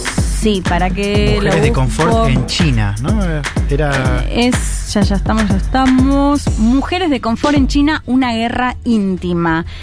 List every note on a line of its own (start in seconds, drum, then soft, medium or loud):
0.06 clap medium
0.06 cabasa medium
0.17 kick loud
0.17 low bongo medium
0.17 muted conga soft
0.17 low conga medium
0.17 cabasa medium
0.30 cabasa soft
0.42 high conga loud
0.54 muted conga soft
0.54 cabasa medium
0.66 kick loud
0.66 clap medium
0.66 low bongo medium
0.66 high conga medium
0.66 cabasa medium
0.79 cabasa soft
0.90 muted conga soft
0.90 low conga medium
1.03 cabasa medium
1.15 kick loud
1.15 cabasa medium
1.27 high bongo medium
1.27 muted conga soft
1.27 low conga medium
1.27 cabasa soft
1.51 clap medium
1.51 high bongo loud
1.51 cabasa medium
1.63 kick loud
1.63 high conga medium
1.63 low conga medium
1.63 cabasa medium
1.75 muted conga soft
1.75 cabasa soft
1.87 high conga medium
2.00 clap medium
2.00 high conga medium
2.00 cabasa medium
2.11 kick loud
2.11 low bongo medium
2.11 muted conga soft
2.11 cabasa medium
2.24 cabasa soft
2.35 high bongo medium
2.35 low bongo soft
2.35 high conga loud
2.35 low conga medium
2.48 muted conga soft
2.48 cabasa medium
2.60 kick loud
2.60 clap medium
2.60 cabasa medium
2.73 cabasa soft
2.97 cabasa medium
3.08 kick loud
3.08 cabasa medium
3.21 cabasa soft
3.45 clap medium
3.45 cabasa medium
3.56 kick loud
3.56 cabasa medium
3.69 cabasa soft
3.93 clap medium
3.93 cabasa medium
4.05 kick loud
4.05 cabasa medium
4.18 cabasa soft
4.42 cabasa medium
4.53 kick loud
4.53 clap medium
4.53 cabasa medium
4.66 cabasa soft
4.90 cabasa medium
5.02 kick loud
5.02 cabasa medium
5.14 cabasa soft
5.26 kick medium
5.39 clap medium
5.39 cabasa medium
5.50 kick loud
5.50 cabasa medium
5.63 cabasa soft
5.87 clap medium
5.87 cabasa medium
5.98 kick loud
5.98 cabasa medium
6.11 cabasa soft
6.35 cabasa medium
6.47 kick loud
6.47 crash medium
7.44 snare medium
7.56 kick medium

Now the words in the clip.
Sí, para que Mujeres de confort en China, ¿no? Era... Eh, es, ya, ya estamos, ya estamos. Mujeres de confort en China, una guerra íntima.